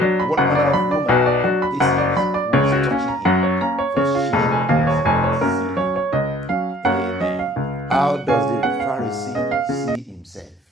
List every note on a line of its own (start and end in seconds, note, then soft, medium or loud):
0.01 0.21 F#3 medium
0.01 0.21 D4 medium
0.20 0.38 B5 medium
0.37 0.68 F#1 loud
0.37 0.68 F#2 medium
0.37 0.56 F#5 medium
0.55 0.74 D5 medium
0.73 0.93 F#3 medium
0.73 0.93 D4 medium
0.73 0.92 B5 medium
0.91 1.10 D5 medium
1.09 1.39 B1 medium
1.09 1.39 B2 loud
1.09 1.28 F#4 medium
1.26 1.45 D5 medium
1.44 1.64 F#3 medium
1.44 1.65 D4 medium
1.44 1.63 F#4 medium
1.62 1.81 B5 medium
1.80 2.11 F#1 medium
1.80 2.11 F#2 medium
1.80 1.99 F#5 medium
1.98 2.17 D5 medium
2.16 2.36 F#3 medium
2.16 2.37 D4 medium
2.16 2.36 B5 medium
2.34 2.53 D5 medium
2.53 2.84 C#2 medium
2.53 2.84 C#3 medium
2.53 2.72 C#5 medium
2.72 2.91 F#4 medium
2.90 3.10 A#3 medium
2.90 3.11 C#4 medium
3.08 3.26 A#5 medium
3.25 3.56 F#2 medium
3.25 3.56 F#3 medium
3.25 3.44 F#5 medium
3.43 3.62 C#5 medium
3.61 3.81 A#3 medium
3.61 3.81 C#4 medium
3.61 3.80 A#5 medium
3.79 3.95 C#5 medium
3.97 4.26 C#3 medium
3.97 4.16 C#5 medium
4.15 4.34 F4 medium
4.33 4.60 F1 medium
4.33 4.60 F2 medium
4.33 4.52 G#3 medium
4.52 4.70 G#5 medium
4.69 4.96 D#1 medium
4.69 4.96 D#2 medium
4.69 4.88 F5 medium
4.87 5.06 C#5 medium
5.05 5.32 F1 medium
5.05 5.32 F2 medium
5.05 5.24 G#5 medium
5.24 5.42 C#5 medium
5.41 5.72 F#2 medium
5.41 5.63 A#3 soft
5.41 5.75 C#4 medium
5.41 5.76 F#4 medium
5.41 5.75 A#4 medium
5.77 5.96 F#3 soft
5.77 5.97 C#4 soft
5.77 5.94 C#5 medium
5.96 6.13 C#5 medium
6.13 6.43 C#2 medium
6.13 6.41 D#5 medium
6.49 6.69 F#3 soft
6.49 6.69 C#4 soft
6.49 6.83 F5 medium
6.85 7.15 F#2 medium
6.85 7.05 A#3 soft
6.85 7.18 A#4 medium
6.85 7.18 C#5 medium
6.85 7.19 F#5 medium
7.20 7.40 F#3 soft
7.20 7.41 C#4 soft
7.20 7.38 D#5 medium
7.39 7.89 F5 medium
7.56 7.86 C#2 medium
7.91 8.11 F#3 soft
7.91 8.12 C#4 soft
7.91 8.20 F#5 medium
8.28 8.58 C#3 medium
8.28 8.49 F4 soft
8.28 8.61 C#5 medium
8.28 8.61 F5 medium
8.28 8.62 G#5 medium
8.63 8.83 G#3 soft
8.63 8.83 B3 soft
8.63 8.83 C#4 soft
8.63 8.81 F#5 medium
8.80 9.31 F5 medium
8.99 9.29 G#2 medium
9.35 9.54 G#3 soft
9.35 9.55 B3 soft
9.35 9.55 C#4 soft
9.35 9.52 D#5 medium
9.51 9.80 F5 medium
9.69 9.95 C#3 medium
9.69 9.90 F4 soft
9.88 9.95 D#5 medium